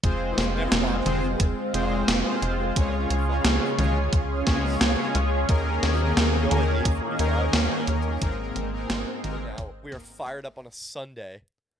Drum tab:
HH |xxxxxxxx|xxxxxxxx|xxxxxxxx|xxxxxxxx|
SD |-oo---o-|--o--oo-|-oo---o-|--o--oo-|
T2 |---o----|---o----|---o----|---o----|
BD |o---o---|o---oo--|o---o---|o---oo--|